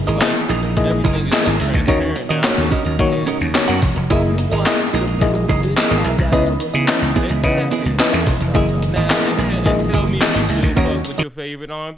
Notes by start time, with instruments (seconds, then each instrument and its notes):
Already playing: string machine D#3 E3 G#3 A#3
0.07 slap bass G#1, clean electric guitar E4 G#4 A#4 D#5, closed hi-hat
0.21 fm electric piano A#3 E4 G#4 D#5, muted clean electric guitar stroke, snare, clap, closed hi-hat
0.35 muted clean electric guitar stroke
0.49 slap bass A#1, clean electric guitar E4 G#4 A#4 D#5, closed hi-hat
0.63 clean electric guitar E4 G#4 A#4 D#5, closed hi-hat
0.77 slap bass A#1, fm electric piano A#3 E4 G#4 D#5, muted clean electric guitar stroke, kick, closed hi-hat
0.91 muted clean electric guitar stroke, closed hi-hat
1.04 slap bass F#1, clean electric guitar E4 G#4 A#4 D#5, kick, closed hi-hat
1.18 muted clean electric guitar stroke, closed hi-hat
1.32 fm electric piano A#3 E4 G#4 D#5, muted clean electric guitar stroke, snare, clap, closed hi-hat
1.46 slap bass G#1, clean electric guitar E4 G#4 A#4 D#5, closed hi-hat
1.60 slap bass C#2, clean electric guitar E4 G#4 A#4 E5, open hi-hat
1.74 slap bass D2, muted clean electric guitar stroke, kick, closed hi-hat
1.87 slap bass D#2, string machine C#3 F#3 D#4, fm electric piano A#3 D#4 F#4 C#5, clean electric guitar C#4 F#4 A#4 D#5, kick, closed hi-hat
2.01 muted clean electric guitar stroke, closed hi-hat
2.16 muted clean electric guitar stroke, closed hi-hat
2.29 slap bass D#3, clean electric guitar C#4 F#4 A#4 D#5, closed hi-hat
2.43 fm electric piano A#3 D#4 F#4 C#5, muted clean electric guitar stroke, snare, clap, closed hi-hat
2.57 slap bass D#2, muted clean electric guitar stroke
2.71 clean electric guitar C#4 F#4 A#4 D#5, kick, closed hi-hat
2.85 slap bass D#2, clean electric guitar C#4 F#4 A#4 D#5, closed hi-hat
2.99 slap bass D#3, fm electric piano A#3 D#4 F#4 C#5, muted clean electric guitar stroke, kick, closed hi-hat
3.12 muted clean electric guitar stroke, closed hi-hat
3.26 clean electric guitar C#4 F#4 A#4 D#5, closed hi-hat
3.40 slap bass D#2, muted clean electric guitar stroke, closed hi-hat
3.54 fm electric piano A#3 D#4 F#4 C#5, muted clean electric guitar stroke, snare, clap, closed hi-hat
3.68 slap bass F#2, clean electric guitar C#4 F#4 A#4 F#5, closed hi-hat
3.82 slap bass E1, muted clean electric guitar stroke, kick, open hi-hat
3.96 slap bass F1, muted clean electric guitar stroke, closed hi-hat
4.10 slap bass F#1, string machine E3 G#3 A#3 D#4, fm electric piano A#3 E4 G#4 D#5, clean electric guitar E4 G#4 A#4 E5, kick, closed hi-hat
4.24 muted clean electric guitar stroke
4.38 muted clean electric guitar stroke, closed hi-hat
4.52 slap bass G#1, clean electric guitar E4 G#4 A#4 D#5, closed hi-hat
4.66 fm electric piano A#3 E4 G#4 D#5, snare, clap, closed hi-hat
4.79 muted clean electric guitar stroke, closed hi-hat
4.93 slap bass A#1, clean electric guitar E4 G#4 A#4 D#5, closed hi-hat
5.07 clean electric guitar E4 G#4 A#4 D#5, closed hi-hat
5.21 slap bass A#1, fm electric piano A#3 E4 G#4 D#5, muted clean electric guitar stroke, kick, closed hi-hat
5.35 muted clean electric guitar stroke, closed hi-hat
5.49 slap bass F#1, clean electric guitar E4 G#4 A#4 D#5, kick, closed hi-hat
5.63 muted clean electric guitar stroke, closed hi-hat
5.76 fm electric piano A#3 E4 G#4 D#5, muted clean electric guitar stroke, snare, clap, closed hi-hat
5.90 slap bass G#1, clean electric guitar E4 G#4 A#4 D#5, closed hi-hat
6.04 slap bass B1, clean electric guitar E4 G#4 A#4 E5, closed hi-hat
6.18 slap bass C2, muted clean electric guitar stroke, kick, closed hi-hat
6.32 slap bass C#2, clean electric guitar B3 E4 G#4 D#5, string machine B3, fm electric piano C#4 E4 B4 D#5, kick, closed hi-hat
6.46 muted clean electric guitar stroke, closed hi-hat
6.60 muted clean electric guitar stroke, closed hi-hat
6.74 slap bass C#3, clean electric guitar B3 E4 G#4 D#5, closed hi-hat
6.88 fm electric piano C#4 E4 B4 D#5, snare, clap, closed hi-hat
7.02 slap bass C#2, muted clean electric guitar stroke
7.15 clean electric guitar B3 E4 G#4 D#5, kick, closed hi-hat
7.29 slap bass C#2, clean electric guitar B3 E4 G#4 D#5, closed hi-hat
7.43 slap bass C#3, fm electric piano C#4 E4 B4 D#5, kick, closed hi-hat
7.57 muted clean electric guitar stroke, closed hi-hat
7.71 clean electric guitar B3 E4 G#4 D#5, closed hi-hat
7.85 slap bass C#2, muted clean electric guitar stroke, closed hi-hat
7.99 fm electric piano C#4 E4 B4 D#5, muted clean electric guitar stroke, snare, clap, closed hi-hat
8.13 slap bass E2, clean electric guitar B3 E4 G#4 E5, closed hi-hat
8.27 slap bass E1, muted clean electric guitar stroke, kick, open hi-hat
8.41 slap bass F1, muted clean electric guitar stroke, closed hi-hat
8.54 slap bass F#1, string machine D#3 G#3 A#3, clean electric guitar A#3 E4 G#4 E5, fm electric piano A#3 E4 G#4 D#5, kick, closed hi-hat
8.68 muted clean electric guitar stroke, closed hi-hat
8.82 muted clean electric guitar stroke, closed hi-hat
8.96 slap bass G#1, clean electric guitar A#3 E4 G#4 D#5, closed hi-hat
9.10 fm electric piano A#3 E4 G#4 D#5, muted clean electric guitar stroke, snare, clap, closed hi-hat
9.24 muted clean electric guitar stroke
9.37 slap bass A#1, clean electric guitar A#3 E4 G#4 D#5, closed hi-hat
9.51 clean electric guitar A#3 E4 G#4 D#5, closed hi-hat
9.65 slap bass A#1, fm electric piano A#3 E4 G#4 D#5, muted clean electric guitar stroke, kick, closed hi-hat
9.79 muted clean electric guitar stroke, closed hi-hat
9.93 slap bass F#1, clean electric guitar A#3 E4 G#4 D#5, kick, closed hi-hat
10.07 muted clean electric guitar stroke, closed hi-hat
10.21 fm electric piano A#3 E4 G#4 D#5, muted clean electric guitar stroke, snare, clap, closed hi-hat
10.35 slap bass G#1, clean electric guitar A#3 E4 G#4 D#5, closed hi-hat
10.49 slap bass C#2, clean electric guitar A#3 E4 G#4 E5, open hi-hat
10.63 slap bass D2, muted clean electric guitar stroke, kick, closed hi-hat
10.76 slap bass D#2, string machine C#3 F#3 D#4, fm electric piano A#3 D#4 F#4 C#5, clean electric guitar C#4 F#4 A#4 D#5, kick, closed hi-hat
10.90 muted clean electric guitar stroke, closed hi-hat
11.04 muted clean electric guitar stroke, closed hi-hat
11.18 slap bass D#3, clean electric guitar C#4 F#4 A#4 D#5, closed hi-hat